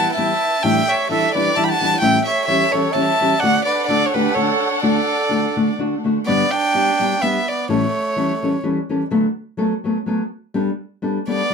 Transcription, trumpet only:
Already playing: F#5
0.13 E5
0.62 E5
0.88 C#5
1.10 A4
1.34 B4
1.56 E5
1.65 G5
1.71 F#5
2.02 E5
2.26 C#5
2.47 C#5
2.72 A4
2.92 E5
3.39 D5
3.66 B4
3.88 A4
4.07 A4
4.13 G4
4.34 A4
4.82 A4
6.26 B3
6.52 D4
7.22 B3
7.49 B3
7.70 A3
11.28 B3

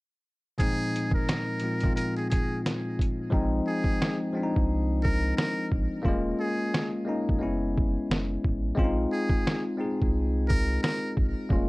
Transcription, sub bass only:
3.33 A#1
4.57 C2
5.72 A#1
6.05 D#1
7.29 G1
7.42 F#1
8.10 F#1
8.45 A1
8.78 A#1
10.02 C2
11.18 A#1
11.51 D#1

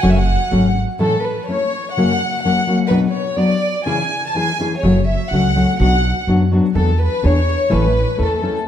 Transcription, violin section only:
0.01 F#5
0.09 E5
0.17 F#5
1.00 A4
1.24 B4
1.47 C#5
1.93 F#5
2.43 F#5
2.88 B4
3.12 C#5
3.37 D5
3.84 G#5
4.27 A5
4.32 G#5
4.81 C#5
5.06 E5
5.29 F#5
5.78 F#5
6.73 A4
7.01 B4
7.24 C#5
7.74 B4
8.23 A4

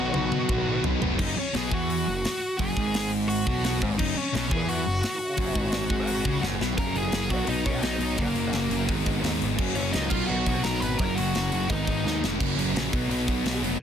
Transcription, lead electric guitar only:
Already playing: F#4 F#5
1.19 D#4 D#5
1.37 C#4 C#5
1.56 G#4 G#5
1.73 F#4 F#5
2.60 G#4 G#5
3.28 F#4 F#5
3.99 D#4 D#5
4.17 C#4 C#5
4.51 G#4 G#5
4.68 F#4 F#5
6.78 A#4 A#5
6.96 G#4 G#5
7.31 F#4 F#5
7.49 D#4 D#5
7.66 C#4 C#5
7.83 D#4 D#5
8.18 A#3 A#4
9.75 C#4 C#5
9.92 D#4 D#5
10.10 F4 F5
10.27 F#4 F#5
10.64 A#4 A#5
10.80 B4 B5
10.98 A#4 A#5
11.15 F#4 F#5
11.70 D#4 D#5

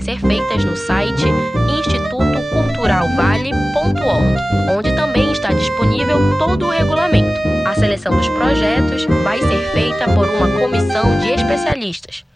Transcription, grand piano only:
0.23 C2 C3 D#3 A#3 C4 G4
0.55 G1 G2 D#3 A#3 C4 G4
0.88 C2 C3 D#3 A#3 C4 G4
1.09 C2
1.13 C#2 D2
1.21 D#2 D#3 G3 A#3 G4
1.54 A#1 A#2 D#3 G3 A#3 G4
1.86 D#2 D#3 G3 A#3 G4
2.18 D2 D3 A3 C4 F#4
2.51 A1 A2 D3 A3 C4 F#4
2.84 D2 D3 A3 C4 F#4
3.05 E2 F2
3.13 F#2
3.17 G1 G2 D3 G3 B3 G4
3.50 D2 D3 G3 B3 G4
3.85 G1 G2 D3 G3 B3 G4
4.05 A1
4.09 A#1
4.13 B1
4.18 C2 C3 D#3 G3 C4 G4
4.52 G1 G2 D#3 G3 C4 G4
4.84 C2 C3 D#3 G3 C4 G4
5.16 G#1 G#2 D#3 G#3 C4 G#4
5.48 D#1 D#2 D#3 G#3 C4 G#4
5.81 G#1 G#2 D#3 G#3 C4 G#4
6.02 E2
6.06 F2
6.11 G1 F#2 G2 D3 G3 B3 G4
6.45 D2 D3 G3 B3 G4
6.79 G1 G2 D3 G3 B3 G4
7.12 G#1 G#2 D#3 G#3 C4 F4
7.45 D#1 D#2 D#3 G#3 C4 F4
7.77 G#1 G#2 D#3 G#3 C4 F4
8.09 D#2 D#3 G3 A#3 F4
8.43 A#1 A#2 D#3 G3 A#3 F4
8.76 D#2 D#3 G3 A#3 F4
9.08 D#2 D#3 A#3 C4 G4
9.41 D#2 D#3 A#3 C4 G4
9.73 D#2 D#3 A#3 C4 G4
10.06 F2 F3 G#3 C4 G4
10.39 C2 C3 F3 G#3 C4 G4
10.71 F2 F3 G#3 C4 G4
11.04 G1 G2 D3 G3 B3 F4
11.37 D2 D3 G3 B3 F4

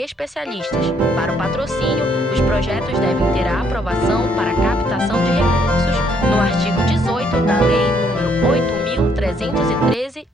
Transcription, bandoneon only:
0.46 F4 A4
0.59 C5 E5
0.73 A4 D5
1.00 A4 C5
1.28 C5 E5
1.42 B4 D5
1.69 A4 C5
2.66 E4 G4
2.80 B4 D5
2.94 A4 C5
3.21 F4 A4
3.48 A4 C5
3.62 G4 B4
3.90 F4 A4
4.85 A4 C5
4.98 E5 G5
5.13 C5 F5
5.40 A#4 D5
5.67 C5 F5
5.93 A#4 D5
6.08 F5 A5
6.22 C5 G5
6.50 D5 F5
6.77 F5 A5
7.05 G4 A#4
7.18 D5 F5
7.33 B4 E5
7.47 E5 G#5
7.60 B4 D5
8.15 C5 E5
9.25 F4 A4
9.40 C5 E5
9.54 A4 D5
9.81 A4 C5

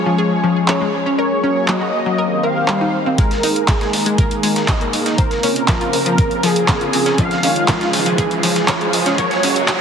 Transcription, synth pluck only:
0.06 F3
0.18 G#4
0.44 F3
0.68 C#5
0.81 G#3
1.06 C#4
1.19 A#4
1.44 C#4
1.68 F#3
1.81 F#4
2.06 F#3
2.18 A#4
2.43 A#4
2.68 G3
2.81 D#4
3.06 C4
3.18 G#3
3.43 D#4
3.68 G#3
3.81 G#4
4.06 G#3
4.18 A#4
4.43 G#3
4.68 D#5
4.81 A#3
5.06 D#4
5.18 C5
5.43 C#4
5.68 F3
5.81 F4
6.06 F3
6.18 A#4
6.43 F3
6.68 A#3
6.81 F3
7.06 C#4
7.18 F3
7.43 C#4
7.68 F3
7.81 F4
8.06 F3
8.18 G#4
8.43 F3
8.68 C#5
8.81 G#3
9.06 C#4
9.18 A#4
9.43 C#4
9.68 F#3

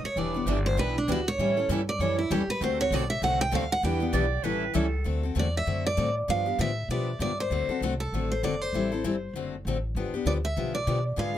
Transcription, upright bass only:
0.03 muted upright bass stroke
0.16 E1
0.46 G1
0.77 B1
1.08 D2
1.38 A2
1.69 G2
1.99 F#2
2.30 E2
2.47 muted upright bass stroke
2.61 D2
2.90 B1
3.22 C2
3.52 D2
3.83 E2
4.13 B1
4.44 A1
4.74 C#2
5.06 D2
5.35 E2
5.67 F#2
5.97 A2
6.28 G2
6.59 A2
6.88 B2
7.19 G2
7.50 D2
7.68 muted upright bass stroke
7.80 C2
8.12 A1
8.43 F#1
8.72 A1
9.04 G1
9.33 F#1
9.65 A1
9.95 G1
10.12 muted upright bass stroke
10.25 D2
10.57 B1
10.87 B2
11.17 G#2

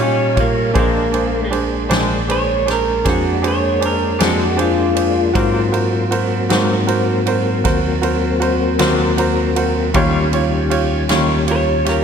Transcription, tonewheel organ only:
Already playing: G3 C#5 F5
0.75 G#3 A#3 D4
5.36 F#3 A#3 C4
9.96 D#3 G3 C#4

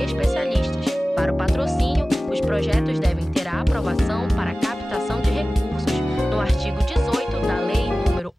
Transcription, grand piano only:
Already playing: F3 A#3 C#4 D#4 F#4 G4
1.16 F3 A#3 C#4 D#4 G4
1.47 F3 A#3 C#4 D#4 G4
2.10 F3 A#3 C#4 D#4 G4
3.52 D#4 C5
3.68 C#4 A#4
3.84 A#3 G4
3.99 G#3 D#4 G4
4.93 G#4
5.24 G#3 D#4 G4
5.86 B2 F#3 E4
6.18 C5
6.96 A#4
7.42 F3 A#3 D#4 G#4
7.90 G4
8.06 F4

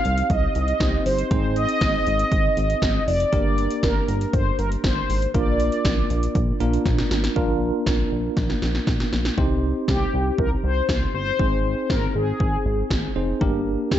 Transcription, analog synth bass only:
0.05 C2
0.30 C2
0.56 C2
0.80 C2
1.06 G1
1.31 G#1
1.81 G#1
2.07 G#1
2.32 G#1
2.57 G#1
2.82 G#1
3.08 F1
3.33 G1
3.83 G1
4.08 G1
4.33 G1
4.59 G1
4.84 G1
5.09 G#1
5.35 A#1
5.85 A#1
6.10 A#1
6.35 A#1
6.61 A#1
6.86 A#1
7.11 G#1
7.36 A#1
7.87 A#1
8.12 A#1
8.37 A#1
8.62 A#1
8.87 A#1
9.13 A#1
9.38 C2
9.88 C2
10.13 C2
10.38 C2
10.64 C2
10.89 C2
11.14 G1
11.39 G#1
11.90 G#1
12.15 G#1
12.40 G#1
12.65 G#1
12.90 G#1
13.16 F1
13.41 G1
13.91 G1

